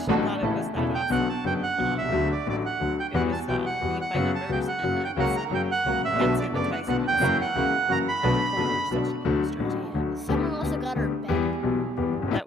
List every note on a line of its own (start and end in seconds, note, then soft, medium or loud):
0.08 0.22 A1 medium
0.08 0.23 A1 medium
0.08 0.23 A2 medium
0.08 0.23 D3 medium
0.08 0.23 F#3 medium
0.08 0.23 A3 medium
0.08 0.22 D4 medium
0.08 0.23 F#4 medium
0.08 0.23 A4 medium
0.42 0.57 A1 medium
0.42 0.57 A2 medium
0.42 0.56 C#3 soft
0.42 0.57 E3 soft
0.42 0.57 A3 soft
0.42 0.56 C#4 medium
0.42 0.57 E4 soft
0.42 0.57 E4 medium
0.42 0.57 A4 medium
0.76 0.91 E1 medium
0.76 0.91 E2 medium
0.76 0.91 C#3 soft
0.76 0.91 E3 soft
0.76 0.91 A3 soft
0.76 0.91 C#4 medium
0.76 0.91 E4 soft
0.76 0.91 E4 medium
0.76 0.91 A4 medium
0.95 1.10 G5 medium
1.10 1.25 B1 medium
1.10 1.25 B2 medium
1.10 1.24 D3 medium
1.10 1.25 F#3 medium
1.10 1.25 B3 medium
1.10 1.25 F#4 medium
1.10 1.29 F#5 medium
1.29 1.44 A5 medium
1.44 1.59 F#1 medium
1.44 1.59 F#2 medium
1.44 1.59 D3 soft
1.44 1.59 F#3 soft
1.44 1.59 B3 soft
1.44 1.59 F#4 soft
1.44 1.54 G5 medium
1.63 1.94 F#5 medium
1.78 1.93 B1 soft
1.78 1.93 B1 medium
1.78 1.93 B2 soft
1.78 1.93 D3 soft
1.78 1.93 F#3 soft
1.78 1.93 B3 soft
1.78 1.93 F#4 soft
1.96 2.12 C2 medium
1.96 2.28 E5 medium
2.01 2.05 B1 soft
2.05 2.09 C2 medium
2.05 2.12 C#2 medium
2.12 2.27 D2 medium
2.12 2.27 D3 medium
2.12 2.27 F#3 medium
2.12 2.27 A3 medium
2.12 2.27 F#4 medium
2.32 2.48 D5 medium
2.46 2.61 A1 medium
2.46 2.61 A2 medium
2.46 2.61 D3 soft
2.46 2.61 F#3 soft
2.46 2.61 A3 soft
2.46 2.61 F#4 soft
2.46 2.56 D5 medium
2.66 2.96 F#5 medium
2.80 2.95 D2 soft
2.80 2.95 D2 medium
2.80 2.95 D3 medium
2.80 2.94 F#3 soft
2.80 2.95 A3 soft
2.80 2.95 F#4 soft
3.00 3.07 G5 medium
3.14 3.28 E2 loud
3.14 3.28 E2 medium
3.14 3.28 E3 medium
3.14 3.28 G3 medium
3.14 3.29 B3 medium
3.14 3.29 F#4 medium
3.14 3.23 F#5 medium
3.32 3.39 A5 medium
3.48 3.62 B1 medium
3.48 3.62 B2 medium
3.48 3.62 E3 medium
3.48 3.62 G3 soft
3.48 3.62 B3 soft
3.48 3.62 F#4 medium
3.48 3.56 G5 medium
3.66 3.97 F#5 medium
3.81 3.96 E2 soft
3.81 3.96 E2 medium
3.81 3.96 E3 soft
3.81 3.96 G3 soft
3.81 3.96 B3 soft
3.81 3.96 F#4 medium
4.01 4.32 F#5 medium
4.15 4.30 F#1 medium
4.15 4.29 F#2 medium
4.15 4.29 C#3 medium
4.15 4.30 F#3 medium
4.15 4.30 B3 medium
4.15 4.30 F#4 medium
4.35 4.51 A5 medium
4.49 4.64 C#2 medium
4.49 4.64 C#3 soft
4.49 4.64 F#3 soft
4.49 4.64 B3 soft
4.49 4.64 F#4 soft
4.49 4.59 G5 medium
4.68 5.02 F#5 medium
4.83 4.98 F#1 medium
4.83 4.98 F#2 medium
4.83 4.98 C#3 soft
4.83 4.98 F#3 soft
4.83 4.98 A#3 soft
4.83 4.98 F#4 soft
5.05 5.11 G5 medium
5.16 5.32 C#2 medium
5.16 5.32 C#3 medium
5.16 5.32 F#3 medium
5.16 5.32 A#3 medium
5.16 5.32 C#4 medium
5.16 5.32 F#4 medium
5.16 5.32 A#4 medium
5.16 5.36 F#5 medium
5.37 5.44 A#5 medium
5.51 5.66 F#1 medium
5.51 5.66 F#2 soft
5.51 5.66 C#3 soft
5.51 5.66 F#3 soft
5.51 5.66 A#3 soft
5.51 5.66 C#4 soft
5.51 5.66 F#4 soft
5.51 5.66 A#4 medium
5.51 5.61 G5 medium
5.71 6.02 F#5 medium
5.85 6.00 C#2 medium
5.85 6.00 C#2 soft
5.85 6.00 C#3 medium
5.85 6.00 F#3 soft
5.85 6.01 A#3 soft
5.85 6.00 C#4 soft
5.85 6.00 F#4 soft
5.85 6.00 A#4 medium
6.03 6.11 G#1 soft
6.03 6.19 A1 medium
6.03 6.36 E5 medium
6.11 6.16 A1 medium
6.11 6.20 A#1 medium
6.19 6.34 B1 medium
6.19 6.34 B2 medium
6.19 6.34 D3 medium
6.19 6.34 A3 medium
6.19 6.34 B3 medium
6.19 6.34 D4 medium
6.19 6.34 F#4 medium
6.19 6.34 A4 medium
6.19 6.34 B4 medium
6.39 6.46 D5 medium
6.53 6.68 F#1 medium
6.53 6.68 F#2 medium
6.53 6.68 D3 soft
6.53 6.68 A3 soft
6.53 6.68 B3 soft
6.53 6.68 D4 soft
6.53 6.68 F#4 medium
6.53 6.68 A4 soft
6.53 6.68 B4 medium
6.53 6.71 D5 medium
6.72 6.80 F#5 medium
6.87 7.02 B1 medium
6.87 7.02 B2 medium
6.87 7.02 D3 soft
6.87 7.02 A3 soft
6.87 7.02 B3 soft
6.87 7.02 D4 soft
6.87 7.02 F#4 medium
6.87 7.02 A4 soft
6.87 7.02 B4 medium
6.87 6.97 F#5 medium
7.07 7.13 D#2 soft
7.07 7.38 G5 loud
7.13 7.17 E2 medium
7.18 7.36 F#1 loud
7.18 7.22 F2 medium
7.18 7.36 F#2 medium
7.18 7.35 E3 medium
7.18 7.36 F#3 medium
7.18 7.35 A#3 medium
7.18 7.36 C#4 medium
7.18 7.36 E4 medium
7.18 7.36 F#4 medium
7.22 7.36 A#4 medium
7.41 7.92 F#5 medium
7.55 7.69 C#2 medium
7.55 7.70 C#2 medium
7.55 7.70 C#3 medium
7.55 7.69 E3 medium
7.55 7.70 A#3 soft
7.55 7.70 C#4 soft
7.55 7.70 E4 medium
7.55 7.70 F#4 soft
7.55 7.70 F#4 medium
7.55 7.70 A#4 medium
7.88 8.03 F#1 medium
7.88 8.03 F#2 medium
7.88 8.03 E3 soft
7.88 8.03 F#3 medium
7.88 8.03 A#3 soft
7.88 8.03 C#4 soft
7.88 8.04 E4 medium
7.88 8.03 F#4 soft
7.88 8.04 F#4 soft
7.88 8.04 A#4 medium
7.88 7.99 A#5 loud
8.08 8.89 B5 loud
8.23 8.38 B1 medium
8.23 8.38 B1 loud
8.23 8.38 B2 medium
8.23 8.37 D3 medium
8.23 8.37 A3 medium
8.23 8.38 B3 medium
8.23 8.37 D4 medium
8.23 8.38 F#4 medium
8.23 8.37 A4 medium
8.23 8.37 B4 medium
8.56 8.72 F#1 medium
8.56 8.71 F#2 medium
8.56 8.71 D3 soft
8.56 8.72 A3 soft
8.56 8.71 B3 soft
8.56 8.72 D4 soft
8.56 8.72 F#4 soft
8.56 8.72 A4 soft
8.56 8.72 B4 medium
8.91 9.06 B1 medium
8.91 9.06 B2 soft
8.91 9.06 D3 soft
8.91 9.06 A3 soft
8.91 9.06 B3 soft
8.91 9.06 D4 soft
8.91 9.06 F#4 soft
8.91 9.06 A4 soft
8.91 9.06 B4 soft
9.25 9.40 D2 medium
9.25 9.40 D3 medium
9.25 9.40 F#3 medium
9.25 9.40 A3 medium
9.25 9.40 F#4 medium
9.59 9.74 A1 medium
9.59 9.74 A2 medium
9.59 9.74 D3 soft
9.59 9.74 F#3 soft
9.59 9.74 A3 soft
9.59 9.74 F#4 medium
9.94 10.08 D2 medium
9.94 10.09 D2 medium
9.94 10.09 D3 soft
9.94 10.09 F#3 soft
9.94 10.09 A3 soft
9.94 10.09 F#4 soft
10.28 10.43 D2 medium
10.28 10.43 D3 medium
10.28 10.43 A3 medium
10.28 10.43 B3 medium
10.28 10.43 G4 medium
10.62 10.76 D2 medium
10.62 10.77 D2 medium
10.62 10.76 D3 medium
10.62 10.76 A3 soft
10.62 10.77 B3 soft
10.62 10.77 G4 medium
10.95 11.10 D2 medium
10.95 11.11 D2 medium
10.95 11.10 D3 medium
10.95 11.10 A3 soft
10.95 11.10 B3 soft
10.95 11.10 G4 soft
11.28 11.44 E2 medium
11.28 11.44 E3 medium
11.28 11.44 G3 medium
11.28 11.44 B3 medium
11.28 11.44 G4 medium
11.63 11.78 B1 medium
11.63 11.78 B2 medium
11.63 11.78 E3 medium
11.63 11.78 G3 soft
11.63 11.78 B3 soft
11.63 11.78 G4 medium
11.97 12.12 E2 medium
11.97 12.12 E3 medium
11.97 12.12 G3 soft
11.97 12.12 B3 soft
11.97 12.12 G4 medium
12.14 12.31 G1 medium
12.19 12.23 F#1 soft
12.19 12.27 G1 medium
12.27 12.32 G#1 medium
12.27 12.41 A1 medium
12.27 12.41 A2 medium
12.27 12.41 D3 medium
12.27 12.41 E3 medium
12.27 12.41 A3 medium
12.32 12.41 E4 medium